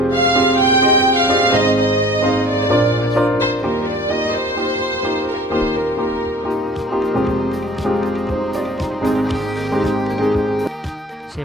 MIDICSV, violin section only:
0, 0, Header, 1, 2, 480
1, 0, Start_track
1, 0, Key_signature, -3, "major"
1, 0, Tempo, 468384
1, 1802, Time_signature, 4, 2, 24, 8
1, 10938, End_track
2, 0, Start_track
2, 0, Title_t, "Violin section"
2, 0, Program_c, 0, 48
2, 137, Note_on_c, 0, 77, 96
2, 577, Note_off_c, 0, 77, 0
2, 616, Note_on_c, 0, 79, 115
2, 1209, Note_off_c, 0, 79, 0
2, 1209, Note_on_c, 0, 77, 104
2, 1565, Note_off_c, 0, 77, 0
2, 1580, Note_on_c, 0, 75, 99
2, 1802, Note_off_c, 0, 75, 0
2, 1814, Note_on_c, 0, 75, 81
2, 2486, Note_off_c, 0, 75, 0
2, 2540, Note_on_c, 0, 74, 81
2, 3249, Note_off_c, 0, 74, 0
2, 3489, Note_on_c, 0, 72, 87
2, 3594, Note_off_c, 0, 72, 0
2, 3734, Note_on_c, 0, 70, 63
2, 3950, Note_off_c, 0, 70, 0
2, 3961, Note_on_c, 0, 74, 68
2, 4200, Note_off_c, 0, 74, 0
2, 4202, Note_on_c, 0, 75, 74
2, 4441, Note_off_c, 0, 75, 0
2, 4444, Note_on_c, 0, 72, 81
2, 5403, Note_off_c, 0, 72, 0
2, 5408, Note_on_c, 0, 70, 63
2, 5628, Note_off_c, 0, 70, 0
2, 5650, Note_on_c, 0, 72, 60
2, 5869, Note_off_c, 0, 72, 0
2, 5890, Note_on_c, 0, 70, 58
2, 6110, Note_off_c, 0, 70, 0
2, 6122, Note_on_c, 0, 70, 57
2, 6568, Note_off_c, 0, 70, 0
2, 10938, End_track
0, 0, End_of_file